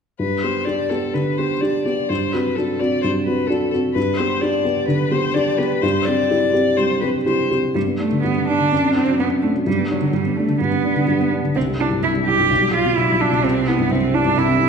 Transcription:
0.19 1.11 G2 soft
0.19 0.44 B4 soft
0.42 0.65 B3 soft
0.42 0.65 G4 soft
0.42 0.67 C5 soft
0.65 0.88 D4 soft
0.65 0.88 G4 soft
0.65 0.91 D5 soft
0.90 1.12 B3 soft
0.90 1.12 G4 soft
0.90 1.15 A4 soft
1.14 1.52 D3 soft
1.14 1.39 B4 soft
1.38 1.60 B3 soft
1.38 1.60 G4 soft
1.38 1.62 C5 soft
1.60 1.83 D4 soft
1.60 1.84 G4 soft
1.60 1.84 D5 soft
1.85 2.07 B3 soft
1.85 2.07 G4 soft
1.85 2.10 D5 soft
2.09 3.01 G2 soft
2.09 2.34 C5 soft
2.32 2.54 C4 soft
2.32 2.55 F#4 soft
2.32 2.57 B4 soft
2.55 2.78 D4 soft
2.55 2.78 F#4 soft
2.55 2.81 A4 soft
2.80 3.01 C4 soft
2.80 3.02 F#4 soft
2.80 3.02 D5 soft
3.02 3.94 G2 soft
3.02 3.10 C5 soft
3.25 3.48 C4 soft
3.25 3.48 F#4 soft
3.25 3.49 B4 soft
3.47 3.70 D4 soft
3.47 3.71 F#4 soft
3.47 3.70 A4 soft
3.71 3.94 C4 soft
3.71 3.94 F#4 soft
3.71 3.79 A4 soft
3.93 4.86 G2 soft
3.93 4.18 B4 soft
4.17 4.40 B3 soft
4.17 4.40 G4 soft
4.17 4.43 C5 soft
4.41 4.63 D4 soft
4.41 4.63 G4 soft
4.41 4.87 D5 soft
4.64 4.86 B3 soft
4.64 4.86 G4 soft
4.88 5.26 D3 soft
4.88 5.13 B4 soft
5.11 5.33 B3 soft
5.11 5.33 G4 soft
5.11 5.36 C5 soft
5.34 5.56 D4 soft
5.34 5.57 G4 soft
5.34 5.59 D5 soft
5.57 5.80 B3 soft
5.57 5.80 G4 soft
5.57 5.83 B4 soft
5.81 6.75 G2 soft
5.81 6.07 C5 soft
6.06 6.28 C4 soft
6.06 6.29 G4 soft
6.06 6.78 D5 soft
6.30 6.52 E4 soft
6.30 6.52 G4 soft
6.53 6.75 C4 soft
6.53 6.75 G4 soft
6.76 7.17 G3 soft
6.76 7.00 C5 soft
7.01 7.24 C4 soft
7.01 7.24 G4 soft
7.01 7.09 B4 soft
7.26 7.48 E4 soft
7.26 7.48 G4 soft
7.26 7.54 C5 soft
7.51 7.73 C4 soft
7.51 7.73 G4 soft
7.75 8.23 G2 soft
7.75 7.83 G3 soft
7.86 8.06 B3 soft
7.98 8.22 A3 soft
7.98 8.19 D4 soft
8.12 8.31 D3 soft
8.22 8.70 G2 soft
8.22 8.46 B3 soft
8.37 8.55 B3 soft
8.47 8.94 D4 soft
8.47 8.67 D4 soft
8.60 8.72 D3 soft
8.72 9.17 F#2 soft
8.83 9.02 C4 soft
8.95 9.18 C4 soft
8.95 9.15 D4 soft
9.08 9.26 F#3 soft
9.19 9.65 F#2 soft
9.19 9.27 B3 soft
9.31 9.50 C4 soft
9.42 9.50 A3 soft
9.42 9.62 D4 soft
9.54 9.66 F#3 soft
9.66 10.12 G2 soft
9.66 9.90 G3 soft
9.78 9.97 B3 soft
9.90 10.16 F#3 soft
9.90 10.09 D4 soft
10.01 10.21 D3 soft
10.13 10.59 G2 soft
10.13 10.38 G3 soft
10.26 10.44 B3 soft
10.37 10.60 A3 soft
10.37 10.56 D4 soft
10.49 10.68 D3 soft
10.60 11.06 G2 soft
10.60 11.30 B3 soft
10.72 10.91 B3 soft
10.84 11.03 D4 soft
10.96 11.15 D3 soft
11.08 11.54 G2 soft
11.20 11.39 B3 soft
11.32 11.51 D4 soft
11.44 11.56 D3 soft
11.55 12.01 C2 soft
11.55 11.64 C4 medium
11.67 11.86 G3 soft
11.79 11.88 D4 soft
11.79 11.98 E4 soft
11.91 12.10 G2 soft
12.03 12.48 C2 soft
12.03 12.11 E4 soft
12.14 12.33 G3 soft
12.26 12.45 E4 soft
12.26 12.73 G4 medium
12.38 12.50 G2 soft
12.50 12.95 B1 soft
12.61 12.80 G3 soft
12.73 12.98 F4 medium
12.73 12.92 F4 soft
12.85 13.04 B2 soft
12.97 13.43 B1 soft
12.97 13.22 E4 soft
13.09 13.28 G3 soft
13.20 13.45 D4 medium
13.20 13.39 F4 soft
13.32 13.44 B2 soft
13.44 13.89 C2 soft
13.44 13.69 C4 medium
13.56 13.74 C4 soft
13.68 13.93 B3 soft
13.68 13.86 E4 soft
13.78 13.97 G2 soft
13.91 14.35 C2 soft
13.91 14.16 C4 medium
14.01 14.20 C4 soft
14.13 14.39 D4 medium
14.13 14.32 E4 soft
14.25 14.43 G2 soft
14.36 14.68 C2 soft
14.36 14.68 E4 medium
14.48 14.67 C4 soft
14.59 14.68 E4 soft

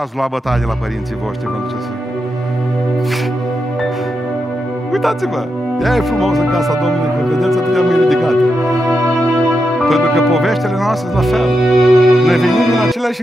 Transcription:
0.46 1.09 B1 soft
0.46 5.56 B2 soft
0.46 5.43 D4 soft
0.46 5.43 F#4 soft
0.46 5.76 B4 soft
0.46 5.76 D5 soft
0.46 5.76 F#5 soft
1.46 3.43 D6 soft
3.79 5.76 A6 soft
5.47 5.78 B3 soft
5.80 6.43 B1 soft
5.80 11.10 B2 soft
5.80 7.13 D4 soft
5.80 11.10 B4 soft
5.80 11.10 D5 soft
5.80 11.10 F#5 soft
6.47 8.43 E6 soft
7.14 8.47 F#4 medium
8.48 9.81 E4 medium
9.80 10.45 D4 medium
9.80 11.76 D6 soft
11.12 11.76 B1 medium
11.12 12.92 B2 medium
11.12 12.92 D4 soft
11.12 12.43 F#4 medium
11.12 12.92 A4 soft
11.12 12.92 A5 soft
11.12 12.92 D6 soft
11.12 12.92 D#6 soft
12.46 12.92 E4 medium

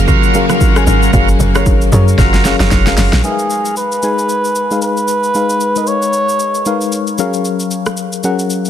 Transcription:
0.00 3.20 C#3 medium
0.00 0.34 F#3 loud
0.00 3.20 F#3 medium
0.00 3.20 A#3 medium
0.00 0.35 C#4 medium
0.00 0.35 G#4 medium
0.00 0.36 A#4 medium
0.00 0.36 F5 loud
0.00 3.20 F5 loud
0.08 0.46 F4 loud
0.08 0.46 F#4 medium
0.08 0.46 A#4 loud
0.08 kick loud
0.08 low conga medium
0.08 shaker medium
0.23 shaker medium
0.34 0.67 F#3 medium
0.34 0.67 C#4 medium
0.34 0.67 G#4 medium
0.34 0.67 A#4 medium
0.34 0.68 F5 loud
0.34 shaker loud
0.49 0.84 F4 medium
0.49 0.84 F#4 medium
0.49 0.85 A#4 medium
0.49 cross-stick medium
0.49 low bongo medium
0.49 shaker medium
0.61 kick medium
0.61 high bongo medium
0.61 shaker medium
0.76 1.07 F#3 medium
0.76 1.07 C#4 medium
0.76 1.07 G#4 medium
0.76 1.07 A#4 medium
0.76 1.07 G#5 medium
0.76 cross-stick medium
0.76 shaker medium
0.87 1.09 G#1 loud
0.87 1.11 F4 medium
0.87 1.12 F#4 medium
0.87 1.12 A#4 medium
0.87 high bongo medium
0.87 shaker loud
1.02 shaker medium
1.13 1.36 F#1 loud
1.13 1.46 F#3 loud
1.13 1.46 C#4 medium
1.13 1.29 F4 medium
1.13 1.29 F#4 medium
1.13 1.46 G#4 medium
1.13 1.29 A#4 loud
1.13 1.46 A#4 medium
1.13 1.46 F5 loud
1.13 kick loud
1.13 low conga medium
1.13 shaker medium
1.28 shaker medium
1.40 1.85 F#1 loud
1.40 low conga medium
1.40 shaker medium
1.55 1.86 F#3 medium
1.55 1.86 C#4 medium
1.55 1.66 F4 medium
1.55 1.67 F#4 medium
1.55 1.86 G#4 medium
1.55 1.67 A#4 medium
1.55 1.86 A#4 medium
1.55 1.86 C#5 loud
1.55 cross-stick loud
1.55 low bongo medium
1.55 shaker medium
1.66 kick loud
1.66 high bongo medium
1.66 shaker medium
1.82 shaker medium
1.92 2.15 F#2 loud
1.92 2.36 F#3 medium
1.92 2.36 C#4 medium
1.92 2.36 G#4 medium
1.92 2.37 A#4 medium
1.92 2.37 C#5 loud
1.92 low bongo medium
1.92 shaker medium
2.08 shaker medium
2.18 2.54 F#1 loud
2.18 2.56 F4 loud
2.18 2.57 F#4 medium
2.18 2.57 A#4 loud
2.18 kick loud
2.18 snare medium
2.18 low conga medium
2.18 shaker medium
2.34 snare medium
2.34 shaker medium
2.45 2.77 F#3 medium
2.45 2.78 C#4 medium
2.45 2.78 G#4 medium
2.45 2.78 A#4 medium
2.45 2.78 F5 medium
2.45 snare medium
2.45 shaker loud
2.60 2.70 F#1 loud
2.60 2.95 F4 medium
2.60 2.95 F#4 medium
2.60 2.95 A#4 medium
2.60 snare medium
2.60 low bongo medium
2.60 shaker medium
2.71 2.94 F1 medium
2.71 kick medium
2.71 snare medium
2.71 high bongo medium
2.71 shaker medium
2.87 3.17 F#3 medium
2.87 3.17 C#4 medium
2.87 3.18 G#4 medium
2.87 3.18 A#4 medium
2.87 3.18 F5 loud
2.87 snare medium
2.87 shaker medium
2.97 3.11 F#1 loud
2.97 3.22 F4 medium
2.97 3.22 F#4 medium
2.97 3.22 A#4 medium
2.97 snare loud
2.97 open hi-hat medium
2.97 shaker loud
3.13 3.22 A#1 medium
3.13 snare loud
3.13 shaker soft
3.24 3.89 G#3 medium
3.24 3.89 D#4 medium
3.24 3.73 G#4 medium
3.24 3.89 A#4 medium
3.24 3.89 B4 medium
3.24 3.32 E5 medium
3.24 shaker medium
3.32 3.93 F5 medium
3.39 shaker medium
3.50 shaker medium
3.65 shaker medium
3.76 4.78 B4 loud
3.76 shaker medium
3.92 shaker medium
4.03 4.55 G#3 medium
4.03 4.56 D#4 medium
4.03 4.56 G#4 medium
4.03 4.56 B4 medium
4.03 4.56 G#5 medium
4.03 shaker medium
4.19 shaker medium
4.29 shaker medium
4.44 shaker medium
4.55 shaker medium
4.71 5.23 G#3 medium
4.71 5.24 D#4 medium
4.71 5.24 G#4 medium
4.71 5.24 B4 medium
4.71 5.24 F5 medium
4.71 shaker medium
4.82 5.89 B4 loud
4.82 shaker medium
4.97 shaker soft
5.08 shaker loud
5.23 shaker soft
5.34 5.67 G#3 medium
5.34 5.67 D#4 medium
5.34 5.67 G#4 medium
5.34 5.67 B4 medium
5.34 5.68 F5 medium
5.34 shaker medium
5.50 shaker medium
5.61 shaker medium
5.76 6.49 G#3 medium
5.76 6.49 D#4 medium
5.76 6.49 A#4 medium
5.76 6.49 B4 medium
5.76 6.50 D#5 medium
5.76 shaker medium
5.87 7.19 C#5 loud
5.87 shaker medium
6.02 shaker medium
6.13 shaker medium
6.29 shaker medium
6.39 shaker medium
6.55 shaker soft
6.66 7.19 G#3 medium
6.66 7.19 D#4 medium
6.66 7.18 A#4 medium
6.66 7.19 B4 medium
6.66 7.19 F5 medium
6.66 shaker medium
6.81 shaker medium
6.92 shaker medium
7.07 shaker soft
7.18 8.04 F#3 medium
7.18 8.04 C#4 medium
7.18 8.04 G#4 medium
7.18 8.04 A#4 medium
7.18 8.04 F5 loud
7.18 shaker loud
7.33 shaker soft
7.45 shaker medium
7.60 shaker medium
7.71 shaker medium
7.86 cross-stick medium
7.86 shaker medium
7.97 shaker medium
8.12 shaker medium
8.24 8.69 F#3 medium
8.24 8.69 C#4 medium
8.24 8.69 G#4 medium
8.24 8.69 A#4 medium
8.24 8.69 F#5 medium
8.24 shaker medium
8.39 shaker medium
8.50 shaker medium
8.65 shaker soft

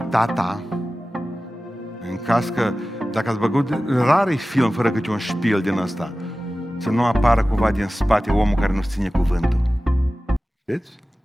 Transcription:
0.00 0.21 F3 medium
0.00 0.28 A3 medium
0.00 0.21 A3 medium
0.00 0.21 C4 medium
0.00 0.21 D#4 medium
0.00 3.68 F4 medium
0.00 0.28 D#5 medium
0.29 0.68 F3 medium
0.29 0.68 A#3 medium
0.29 2.56 A#3 medium
0.29 0.69 C4 medium
0.29 0.69 F4 loud
0.29 2.56 C5 medium
0.72 0.92 F3 medium
0.72 0.93 A#3 medium
0.72 0.93 C4 medium
0.72 0.93 F4 medium
1.14 1.35 F3 medium
1.14 1.35 A#3 medium
1.14 1.36 C4 medium
1.14 1.36 F4 medium
2.29 2.50 F3 medium
2.29 2.50 A#3 medium
2.29 2.50 C4 medium
2.29 2.50 F4 medium
2.58 2.97 G3 medium
2.58 3.71 G3 medium
2.58 2.97 A#3 medium
2.58 2.97 D4 medium
2.58 2.97 F4 loud
2.58 3.71 A#4 medium
3.01 3.21 G3 medium
3.01 3.21 A#3 medium
3.01 3.21 D4 medium
3.01 3.22 F4 medium
3.43 3.64 G3 medium
3.43 3.64 A#3 medium
3.43 3.64 D4 medium
3.43 3.64 F4 medium
3.72 7.12 F3 medium
3.72 3.98 F3 medium
3.72 3.99 A3 medium
3.72 3.99 C4 medium
3.72 4.85 D#4 medium
3.72 3.99 D#4 loud
3.72 4.85 A4 medium
4.00 4.21 F3 medium
4.00 4.21 A3 medium
4.00 4.21 C4 medium
4.00 4.22 D#4 medium
4.58 4.78 F3 medium
4.58 4.78 A3 medium
4.58 4.79 C4 medium
4.58 4.79 D#4 medium
4.86 5.26 F3 medium
4.86 5.26 A#3 medium
4.86 5.26 C4 medium
4.86 7.13 C4 medium
4.86 5.26 F4 loud
4.86 7.13 A#4 medium
5.29 5.50 F3 medium
5.29 5.50 A#3 medium
5.29 5.50 C4 medium
5.29 5.50 F4 medium
5.72 5.93 F3 medium
5.72 5.93 A#3 medium
5.72 5.93 C4 medium
5.72 5.93 F4 medium
6.86 7.07 F3 medium
6.86 7.07 A#3 medium
6.86 7.07 C4 medium
6.86 7.07 F4 medium
7.15 7.59 G1 loud
7.15 7.54 G3 medium
7.15 7.54 A#3 medium
7.15 7.55 D4 medium
7.15 7.55 F4 loud
7.57 7.80 A#1 medium
7.57 7.78 G3 medium
7.57 7.78 A#3 medium
7.57 7.79 D4 medium
7.57 7.79 F4 medium
8.01 8.12 G1 medium
8.01 8.21 G3 medium
8.01 8.21 A#3 medium
8.01 8.22 D4 medium
8.01 8.22 F4 medium
8.29 8.74 F1 loud
8.29 8.55 F3 medium
8.29 8.56 A3 medium
8.29 8.56 C4 medium
8.29 8.56 D#4 loud
8.58 8.78 F3 medium
8.58 8.78 A3 medium
8.58 8.79 C4 medium
8.58 8.79 D#4 medium
8.72 9.05 G1 medium
9.14 9.37 F1 medium
9.14 9.35 F3 medium
9.14 9.36 A3 medium
9.14 9.36 C4 medium
9.14 9.36 D#4 medium
9.43 9.76 A#1 loud
9.43 9.83 F3 medium
9.43 9.83 A#3 medium
9.43 9.83 C4 medium
9.43 9.83 F4 loud
9.86 10.08 C2 medium
9.86 10.07 F3 medium
9.86 10.07 A#3 medium
9.86 10.07 C4 medium
9.86 10.07 F4 medium
10.29 10.37 A1 medium
10.29 10.37 F3 medium
10.29 10.37 A#3 medium
10.29 10.37 C4 medium
10.29 10.37 F4 medium

